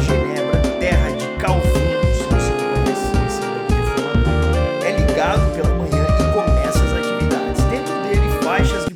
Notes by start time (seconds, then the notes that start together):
0.08 D2 D3 A3 C4 D4 E4 F#4 C5, closed hi-hat, tambourine
0.36 D4 F#4 C5 D5, closed hi-hat, tambourine
0.53 D2, kick, closed hi-hat
0.64 snare, closed hi-hat, tambourine
0.82 C2
0.87 E5
0.92 C2 D4 F#4 C5 D5, kick, closed hi-hat, tambourine
1.06 C5, closed hi-hat
1.15 D5
1.19 D4 F#4 C5, closed hi-hat, tambourine
1.37 D2
1.47 D2 C5, closed hi-hat, tambourine
1.64 D4 F#4 C5, kick, closed hi-hat
1.75 D2, snare, closed hi-hat, tambourine
1.92 D4 F#4 C5
2.03 A1, kick, open hi-hat
2.20 D4 F#4 C5, snare, closed hi-hat
2.30 A#1 D3 G#3 A#3 C4 D4 F4 G#4 A#4, kick, closed hi-hat, tambourine
2.59 D4 G#4 A#4, closed hi-hat, tambourine
2.75 C2, closed hi-hat
2.86 G4, snare, closed hi-hat, tambourine
3.04 A#1
3.14 A#1 D4 G4 G#4 A#4, kick, snare, closed hi-hat, tambourine
3.31 closed hi-hat
3.42 D4 G#4 A#4, closed hi-hat, tambourine
3.69 A#1 G#4, kick, closed hi-hat, tambourine
3.86 D4 G#4 A#4, closed hi-hat
3.97 A#4, snare, closed hi-hat, tambourine
4.15 A#2, kick
4.24 D#2 D3 F3 A#3 F4 G4 D5, open hi-hat
4.42 snare, closed hi-hat
4.53 F4 G4 C5 D5, closed hi-hat, tambourine
4.80 F4 G4 D5, closed hi-hat, tambourine
4.98 D#2, kick, closed hi-hat
5.08 snare, closed hi-hat, tambourine
5.26 D2
5.36 D2 F4 G4 D5, kick, open hi-hat, tambourine
5.54 closed hi-hat
5.64 F4 G4 D5, kick, closed hi-hat, tambourine
5.82 D#2
5.92 D#2 D#5, closed hi-hat, tambourine
6.08 F4 G4 D5, kick, closed hi-hat
6.20 D#2, snare, closed hi-hat, tambourine
6.36 F4 G4 D5
6.47 B1, kick, open hi-hat
6.64 F4 G4 D5, snare, closed hi-hat
6.74 C2 C3 D#3 A#3 D4 D#4 G4 A#4 D5, kick, closed hi-hat, tambourine
7.03 D#4 A#4 D5, closed hi-hat, tambourine
7.20 D#2, closed hi-hat
7.31 G4, snare, closed hi-hat, tambourine
7.49 C2
7.54 D#4 F#4
7.58 C2 G4 A#4 D5, kick, snare, closed hi-hat, tambourine
7.76 closed hi-hat
7.86 D#4 A#4 D5, closed hi-hat, tambourine
8.14 C2 G#4, kick, closed hi-hat, tambourine
8.31 D#4 A#4 D5, closed hi-hat
8.42 A#4, snare, closed hi-hat, tambourine
8.59 C3, kick
8.69 D#4 A#4 D5, open hi-hat